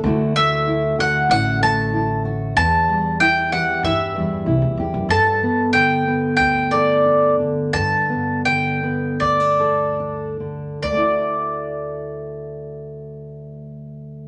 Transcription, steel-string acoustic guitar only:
\new Staff \with { instrumentName = "Steel-string acoustic guitar" } { \time 4/4 \key g \lydian \tempo 4 = 92 << { <d a e' fis'>8 a8 e'8 fis'8 e'8 a8 e'8 fis'8 | r8 g8 e'8 g'8 e'8 g8 e'8 g'8 | a'8 b4 b8 d'8 a'8 d'4 | a'8 b4 b8 b16 d'16 a'8 d'4 |
<d a e' fis'>1 | } \\ { d,4. d4 a,4. | e,4. e4 e,4. | g,4 d2~ d8 d8 | g,4 d2~ d8 d8 |
d,1 | } >> }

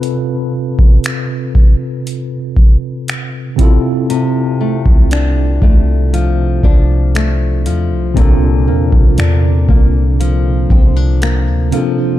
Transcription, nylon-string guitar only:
\new Staff \with { instrumentName = "Nylon-string guitar" } { \time 4/4 \key d \dorian \tempo 4 = 59 r1 | c8 a8 d'8 a8 f8 d'8 a8 f8 | bes,8 bes8 d'8 bes8 f8 c'16 d'16 bes8 f8 | }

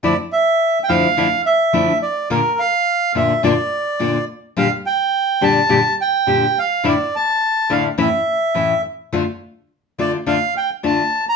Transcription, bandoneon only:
\new Staff \with { instrumentName = "Bandoneon" } { \time 4/4 \key d \minor \tempo 4 = 106 d''8 e''8.~ e''32 g''32 f''4 e''4 d''8 | bes'8 f''4 e''8 d''4. r8 | f''8 g''4 a''4 g''4 f''8 | d''8 a''4 f''8 e''4. r8 |
r4. d''8 f''8 g''8 a''8. bes''16 | }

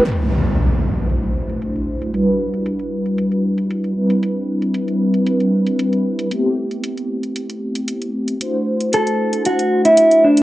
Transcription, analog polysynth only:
\new Staff \with { instrumentName = "Analog polysynth" } { \time 4/4 \key d \mixolydian \tempo 4 = 115 <a d' e' fis' c''>1 | <g d' e' fis' b'>2.~ <g d' e' fis' b'>8 <g c' d' e' b'>8~ | <g c' d' e' b'>1 | <a b c' e' g'>1 |
<a d' e' fis' c''>1 | }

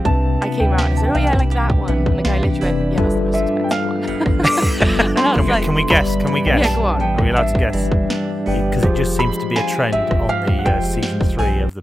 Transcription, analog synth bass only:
\new Staff \with { instrumentName = "Analog synth bass" } { \clef bass \time 4/4 \key c \major \tempo 4 = 82 c,8 r16 d,8. c,4 b,,8 c,16 r16 f,,8 | g,,8. r8. a,,16 a,,16 r8 g,,8 r16 g,,16 f,,8 | g,,8 r16 b,,8. a,,4 g,,8 r8 g,,8 | f,,8. r8. g,,16 g,,16 r8 f,,8 r16 f,,16 b,,8 | }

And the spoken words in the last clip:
I came out and I said, "Oh yeah, I like that one." And the guy literally went, "Yeah, that's the most expensive one." and I was can we like, can we guess? Can we guess? Yeah, go on. Are we allowed to guess? Because it, just seems to be a trend on the uh, season three of the